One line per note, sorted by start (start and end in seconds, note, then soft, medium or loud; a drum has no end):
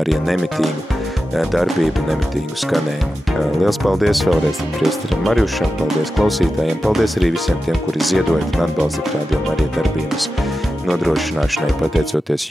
0.11 0.31 D#2 loud
0.11 0.86 C#4 medium
0.11 0.86 F4 medium
0.11 0.86 G4 medium
0.11 0.87 C5 medium
0.11 kick loud
0.11 closed hi-hat medium
0.11 shaker medium
0.25 closed hi-hat soft
0.25 shaker soft
0.38 closed hi-hat medium
0.38 shaker medium
0.52 0.71 D#3 loud
0.52 closed hi-hat medium
0.52 shaker soft
0.64 snare loud
0.64 clap medium
0.64 shaker medium
0.78 closed hi-hat medium
0.78 shaker soft
0.90 1.10 G#1 medium
0.90 1.75 C4 medium
0.90 1.75 D#4 medium
0.90 1.75 G4 medium
0.90 1.75 A#4 medium
0.90 kick loud
0.90 closed hi-hat medium
0.90 shaker soft
1.04 closed hi-hat soft
1.04 shaker medium
1.17 1.36 C2 medium
1.17 kick loud
1.17 closed hi-hat medium
1.17 shaker medium
1.31 closed hi-hat soft
1.31 shaker soft
1.43 1.63 G1 loud
1.43 closed hi-hat medium
1.43 shaker soft
1.57 closed hi-hat medium
1.57 shaker medium
1.70 snare loud
1.70 clap medium
1.70 shaker medium
1.83 1.93 G#1 medium
1.83 closed hi-hat soft
1.83 shaker medium
1.95 2.06 C#2 loud
1.95 2.80 D#4 medium
1.95 2.80 F4 medium
1.95 2.80 G#4 medium
1.95 2.80 A#4 loud
1.95 kick medium
1.95 closed hi-hat soft
1.95 shaker medium
2.10 2.19 C2 medium
2.10 closed hi-hat soft
2.10 shaker soft
2.22 2.42 C#2 loud
2.22 kick loud
2.22 closed hi-hat medium
2.22 shaker medium
2.36 closed hi-hat soft
2.36 shaker soft
2.48 closed hi-hat medium
2.48 shaker medium
2.62 2.82 C#3 loud
2.62 closed hi-hat medium
2.62 shaker soft
2.75 snare loud
2.75 clap medium
2.75 shaker medium
2.89 closed hi-hat medium
2.89 shaker soft
3.01 3.21 C#2 loud
3.01 kick loud
3.01 closed hi-hat medium
3.01 shaker soft
3.15 closed hi-hat soft
3.15 shaker medium
3.27 3.55 D#2 loud
3.27 3.93 D#4 loud
3.27 3.93 F4 medium
3.27 3.93 G#4 medium
3.27 3.94 A#4 loud
3.27 kick loud
3.27 high tom soft
3.27 shaker medium
3.41 shaker medium
3.53 3.73 F2 medium
3.53 mid tom medium
3.53 shaker soft
3.67 mid tom medium
3.67 shaker medium
3.79 4.00 C#2 loud
3.79 mid tom medium
3.79 shaker medium
3.94 shaker medium
4.06 4.26 D2 loud
4.06 floor tom medium
4.06 shaker medium
4.20 4.29 D#4 medium
4.20 4.29 F4 medium
4.20 4.29 G#4 medium
4.20 4.29 A#4 loud
4.20 floor tom medium
4.20 shaker soft
4.32 4.52 D#2 loud
4.32 4.42 A#3 medium
4.32 4.60 C#4 medium
4.32 4.60 F4 medium
4.32 4.61 G4 medium
4.32 4.61 C5 medium
4.32 kick loud
4.32 crash loud
4.32 shaker medium
4.46 closed hi-hat soft
4.46 shaker medium
4.59 4.78 D#2 loud
4.59 4.69 C#4 medium
4.59 closed hi-hat medium
4.59 shaker medium
4.73 5.00 C#4 medium
4.73 5.01 F4 medium
4.73 5.01 G4 medium
4.73 5.01 C5 medium
4.73 muted clean electric guitar stroke soft
4.73 closed hi-hat medium
4.73 shaker medium
4.85 4.95 D#4 medium
4.85 snare loud
4.85 clap medium
4.85 shaker medium
4.99 closed hi-hat medium
4.99 shaker soft
5.11 5.31 G#1 loud
5.11 5.43 C4 medium
5.11 5.43 D#4 medium
5.11 5.44 G4 medium
5.11 5.44 A#4 medium
5.11 muted clean electric guitar stroke soft
5.11 kick medium
5.11 closed hi-hat medium
5.11 shaker soft
5.25 5.34 F4 medium
5.25 closed hi-hat soft
5.25 shaker medium
5.38 5.57 C2 loud
5.38 muted clean electric guitar stroke soft
5.38 kick loud
5.38 closed hi-hat medium
5.38 shaker medium
5.52 6.17 C4 medium
5.52 6.15 D#4 medium
5.52 6.17 G4 medium
5.52 6.16 A#4 loud
5.52 closed hi-hat medium
5.52 shaker soft
5.64 5.84 G#1 medium
5.64 5.74 D#4 medium
5.64 kick medium
5.64 closed hi-hat medium
5.64 shaker soft
5.78 5.87 C4 medium
5.78 closed hi-hat medium
5.78 shaker medium
5.91 muted clean electric guitar stroke soft
5.91 snare loud
5.91 clap medium
5.91 shaker medium
6.04 6.13 A#3 medium
6.04 closed hi-hat soft
6.04 shaker medium
6.16 6.37 C#2 loud
6.16 6.27 G#3 medium
6.16 7.01 D#4 medium
6.16 7.01 F4 medium
6.16 7.01 G#4 medium
6.16 7.02 A#4 loud
6.16 kick medium
6.16 closed hi-hat medium
6.16 shaker medium
6.31 closed hi-hat soft
6.31 shaker soft
6.43 6.63 C#2 loud
6.43 6.53 A#3 medium
6.43 kick loud
6.43 closed hi-hat medium
6.43 shaker medium
6.57 closed hi-hat soft
6.57 shaker soft
6.69 6.79 C#4 medium
6.69 closed hi-hat medium
6.69 shaker medium
6.83 6.92 C#2 loud
6.83 muted clean electric guitar stroke soft
6.83 closed hi-hat medium
6.83 shaker medium
6.95 7.15 D#2 loud
6.95 7.06 D#4 medium
6.95 snare loud
6.95 clap medium
6.95 shaker medium
7.10 closed hi-hat medium
7.10 shaker soft
7.22 muted clean electric guitar stroke soft
7.22 kick loud
7.22 closed hi-hat medium
7.22 shaker soft
7.35 7.91 D#4 medium
7.35 7.91 F4 medium
7.35 7.45 F4 medium
7.35 7.92 G#4 medium
7.35 7.92 A#4 loud
7.35 closed hi-hat soft
7.35 shaker medium
7.48 7.68 C#2 medium
7.48 kick loud
7.48 closed hi-hat medium
7.48 shaker medium
7.62 closed hi-hat medium
7.62 shaker soft
7.74 7.84 D#4 medium
7.74 kick medium
7.74 closed hi-hat medium
7.74 shaker soft
7.88 closed hi-hat medium
7.88 shaker medium
8.01 muted clean electric guitar stroke soft
8.01 snare loud
8.01 clap medium
8.01 shaker medium
8.14 8.24 C2 medium
8.14 8.42 D#4 loud
8.14 8.43 F4 medium
8.14 8.43 G#4 medium
8.14 8.43 A#4 loud
8.14 closed hi-hat soft
8.14 shaker medium
8.27 8.38 C#2 loud
8.27 8.37 G#3 medium
8.27 closed hi-hat medium
8.27 shaker medium
8.41 8.50 D2 medium
8.41 8.50 A#3 medium
8.41 closed hi-hat soft
8.41 shaker soft
8.53 8.73 D#2 loud
8.53 8.63 A#3 medium
8.53 8.81 C#4 medium
8.53 8.81 F4 medium
8.53 8.81 G4 medium
8.53 8.82 C5 medium
8.53 kick loud
8.53 closed hi-hat medium
8.53 shaker medium
8.67 closed hi-hat medium
8.67 shaker medium
8.79 8.99 D#2 medium
8.79 8.89 C#4 medium
8.79 closed hi-hat medium
8.79 shaker medium
8.93 9.21 C#4 medium
8.93 9.21 F4 medium
8.93 9.21 G4 medium
8.93 9.22 C5 loud
8.93 muted clean electric guitar stroke soft
8.93 closed hi-hat medium
8.93 shaker medium
9.05 9.16 D#4 medium
9.05 snare loud
9.05 clap medium
9.05 shaker medium
9.20 closed hi-hat medium
9.20 shaker soft
9.32 9.52 G#1 loud
9.32 9.64 C4 medium
9.32 9.64 D#4 medium
9.32 9.64 G4 medium
9.32 9.64 A#4 loud
9.32 muted clean electric guitar stroke soft
9.32 kick loud
9.32 closed hi-hat medium
9.32 shaker soft
9.46 9.55 F4 medium
9.46 closed hi-hat soft
9.46 shaker medium
9.59 9.79 C2 medium
9.59 muted clean electric guitar stroke soft
9.59 kick loud
9.59 closed hi-hat medium
9.59 shaker medium
9.72 10.38 C4 medium
9.72 10.36 D#4 medium
9.72 10.38 G4 medium
9.72 10.37 A#4 medium
9.72 closed hi-hat soft
9.72 shaker soft
9.85 10.05 G#1 medium
9.85 9.95 D#4 medium
9.85 kick medium
9.85 closed hi-hat medium
9.85 shaker soft
9.99 10.08 C4 medium
9.99 closed hi-hat medium
9.99 shaker medium
10.11 muted clean electric guitar stroke soft
10.11 snare loud
10.11 clap medium
10.11 shaker medium
10.25 10.34 A#3 medium
10.25 closed hi-hat medium
10.25 shaker medium
10.37 10.58 C#2 loud
10.37 10.48 G#3 medium
10.37 11.22 D#4 loud
10.37 11.22 F4 medium
10.37 11.22 G#4 medium
10.37 11.22 A#4 loud
10.37 kick medium
10.37 closed hi-hat medium
10.37 shaker medium
10.52 closed hi-hat soft
10.52 shaker medium
10.64 10.84 C#2 loud
10.64 10.74 A#3 medium
10.64 kick loud
10.64 closed hi-hat medium
10.64 shaker medium
10.78 closed hi-hat soft
10.78 shaker soft
10.90 11.00 C#4 loud
10.90 closed hi-hat medium
10.90 shaker medium
11.04 11.13 C#2 loud
11.04 muted clean electric guitar stroke soft
11.04 closed hi-hat medium
11.04 shaker medium
11.16 11.36 D#2 loud
11.16 11.26 D#4 medium
11.16 snare loud
11.16 clap medium
11.16 shaker medium
11.31 closed hi-hat medium
11.31 shaker soft
11.43 muted clean electric guitar stroke soft
11.43 kick loud
11.43 closed hi-hat medium
11.43 shaker soft
11.56 12.12 D#4 medium
11.56 11.65 F4 medium
11.56 12.12 F4 medium
11.56 12.13 G#4 medium
11.56 12.13 A#4 loud
11.56 closed hi-hat medium
11.56 shaker medium
11.69 11.89 C#2 loud
11.69 kick loud
11.69 closed hi-hat medium
11.69 shaker medium
11.83 closed hi-hat soft
11.83 shaker soft
11.95 12.05 D#4 medium
11.95 kick medium
11.95 closed hi-hat medium
11.95 shaker soft
12.10 closed hi-hat medium
12.10 shaker medium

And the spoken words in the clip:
arī nemitīgu darbību, nemitīgu skanējumu. Liels paldies vēlreiz tad priesterim Mariušam, paldies klausītājiem, paldies arī visiem tiem, kuri ziedojat un atbalstat rādījumam arī darbības nodrošināšanai. Pateicoties